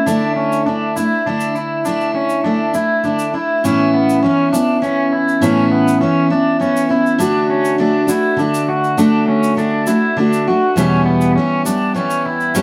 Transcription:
0.06 D3 A3 D4 E4, shaker
0.36 C#4
0.52 shaker
0.66 D3 A3 D4 E4
0.97 A3 D4 E4, shaker
1.26 D3 A3 D4 E4
1.40 shaker
1.55 E4, shaker
1.85 D3 A3 D4 E4, shaker
2.01 shaker
2.15 C#4
2.29 shaker
2.44 D3 A3 D4 E4
2.74 A3 D4 E4, shaker
3.04 D3 A3 D4 E4, shaker
3.19 shaker
3.34 A3 D4 E4
3.64 A2 E3 B3 C#4 E4, shaker
3.94 B3
4.09 shaker
4.23 E3 B3 C#4 E4
4.52 B3 C#4 D4 E4, shaker
4.82 E3 B3 C#4 E4, shaker
5.12 E4
5.28 shaker
5.41 A2 E3 B3 C#4 E4, shaker
5.72 B3
5.88 shaker
6.01 E3 B3 C#4 E4
6.30 B3 C#4 D4 E4
6.60 E3 B3 C#4 E4, shaker
6.77 shaker
6.89 B3 C#4 E4
7.07 shaker
7.18 D3 A3 D4 F#4, shaker
7.50 C#4
7.65 shaker
7.78 D3 A3 D4 F#4
8.07 A3 D4 E4 F#4, shaker
8.37 D3 A3 D4 F#4, shaker
8.54 shaker
8.69 F#4
8.84 shaker
8.97 D3 A3 D4 F#4, shaker
9.28 C#4
9.43 shaker
9.57 D3 A3 D4 F#4, shaker
9.86 A3 D4 E4 F#4, shaker
10.17 D3 A3 D4 F#4
10.33 shaker
10.47 A3 D4 F#4
10.76 E2 B2 E3 G3 B3 C#4 G4, shaker
11.06 B3
11.21 shaker
11.36 E3 G3 B3 C#4 G4
11.65 E3 G3 B3 D4 G4, shaker
11.94 E3 G3 B3 C#4 G4, shaker
12.10 shaker
12.26 E4
12.40 shaker
12.55 E2 B2 E3 G3 B3 C#4 G4, shaker

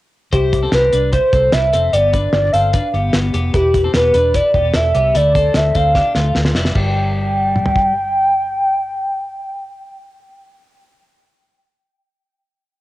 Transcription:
0.32 C2 E4 G4 C5, kick, closed hi-hat
0.53 kick, closed hi-hat
0.63 C4 A4
0.72 C2 C4 G4 B4, snare, closed hi-hat
0.93 C2 D4 B4, closed hi-hat
1.13 E4 C5, kick, closed hi-hat
1.33 C2 C4 A4, kick, closed hi-hat
1.52 C2 E4 B4 E5, snare, closed hi-hat
1.73 F1 C4 A4, closed hi-hat
1.93 G1 B3 G4 D5, closed hi-hat
2.13 D4 B4, kick, closed hi-hat
2.33 G1 D5, snare, closed hi-hat
2.52 G1 C4 A4 F5, closed hi-hat
2.74 D4 B4, kick, closed hi-hat
2.94 G1 B3 G4, closed hi-hat
3.13 G1, snare, closed hi-hat
3.34 F1 B3 G4, closed hi-hat
3.54 E1 E4 G4 B4, kick, closed hi-hat
3.74 kick, closed hi-hat
3.84 C4 A4
3.94 E1 B3 G4 B4, snare, closed hi-hat
4.14 E1 D4 B4, closed hi-hat
4.34 E4 B4 D5, kick, closed hi-hat
4.54 E1 B3 G4, kick, closed hi-hat
4.74 E1 E4 A4 E5, snare, closed hi-hat
4.95 C2 B3 G4, closed hi-hat
5.15 D2 A3 E4 D5, closed hi-hat
5.35 C4 A4, kick, closed hi-hat
5.54 D2 E5, snare, closed hi-hat
5.75 D2 C4 A4 F5, kick, closed hi-hat
5.95 D4 G4, kick, snare
6.15 D2 A3 F4, snare
6.35 D2, snare
6.45 snare
6.55 F1 G3 E4, snare
6.65 snare
6.75 G1 G3 G5, kick, crash
7.56 mid tom
7.66 floor tom
7.76 kick

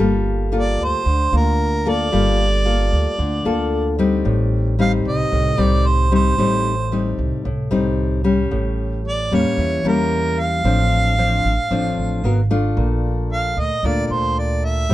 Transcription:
0.00 G1 G3 A#3 F4 A4
0.52 A#3 F4 A4
0.57 D5
0.79 D2
0.84 C5
1.05 D2 D3
1.33 D2 A#3 F4 A#4
1.86 A#3 F4 A4
1.90 D5
2.12 G1 G3 A#3 F4 A4
2.65 A#3 F4 A4
2.93 D2
3.19 D2 D3
3.45 D2 A#3 F4 A4
3.99 G3 C4 D#4
4.25 A1 A2
4.79 G3 C4 D#4 F5
5.05 C2 D#5
5.32 C2 A2
5.58 C2 G3 C4 D#4 D5
5.87 C5
6.12 G3 C4 D#4 C5
6.38 A1 A2 G3 C4 D#4
6.92 G3 C4 D#4
7.18 C2
7.45 C2 A2
7.71 C2 G3 C4 D#4
8.24 G3 C#4
8.51 A1 A2
9.08 D5
9.32 E2 G3 A#3 C#4 C#5
9.58 E2 E3
9.84 E2 G3 A#3 C#4 A#4
10.40 F5
10.64 A1 A2 F3 C4 D4
11.18 F3 C4 D4
11.44 A1
11.71 A1 A2 F3 C4 D4
11.97 A1
12.24 G#1 B3 F#4 A#4
12.51 A3 D4 F4
12.77 A#1 A#2
13.33 F5
13.57 D2 D#5
13.83 D2 A#2 A3 D4 F4 D5
14.06 D2 D5
14.13 C5
14.39 D5
14.65 E5
14.89 A1 A2 G3 C4 E4

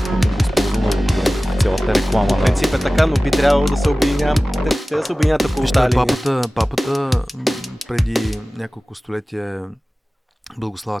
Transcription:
Already playing: F#1 F#4 A4 C#5 A5
0.05 closed hi-hat, ride
0.22 F#1, kick, closed hi-hat, ride
0.31 snare
0.39 kick, closed hi-hat, ride
0.49 ride
0.57 G1, snare, closed hi-hat, ride
0.74 closed hi-hat, ride
0.82 snare
0.92 closed hi-hat, ride
1.08 kick, closed hi-hat, open hi-hat
1.17 snare
1.25 snare, closed hi-hat, ride
1.35 ride
1.43 F#1, closed hi-hat, ride
1.52 ride
1.60 kick, closed hi-hat, ride
1.78 closed hi-hat, ride
1.95 F#1, snare, closed hi-hat, ride
2.12 closed hi-hat, ride
2.21 snare
2.29 closed hi-hat, ride
2.37 snare
2.46 kick, closed hi-hat, ride
2.56 snare
2.64 snare, closed hi-hat, ride
2.73 kick
2.81 closed hi-hat, ride
2.98 F#1, kick, closed hi-hat
3.16 kick, closed hi-hat
3.33 G1, snare, closed hi-hat
3.50 closed hi-hat
3.67 closed hi-hat
3.85 kick, closed hi-hat
4.02 snare, closed hi-hat
4.19 F#1, closed hi-hat
4.36 kick, closed hi-hat
4.54 closed hi-hat
4.71 snare, closed hi-hat
4.88 closed hi-hat
5.05 closed hi-hat
5.23 kick, closed hi-hat
5.40 F#1, snare, closed hi-hat
5.48 kick
5.57 closed hi-hat
5.74 kick, closed hi-hat
5.92 kick, closed hi-hat
6.09 snare, closed hi-hat
6.26 closed hi-hat
6.43 closed hi-hat
6.61 kick, closed hi-hat
6.78 snare, closed hi-hat
6.95 closed hi-hat
7.12 kick, closed hi-hat
7.30 closed hi-hat
7.47 snare, closed hi-hat
7.64 closed hi-hat
7.81 closed hi-hat
7.98 kick, closed hi-hat
8.16 snare, closed hi-hat
8.24 kick
8.33 closed hi-hat

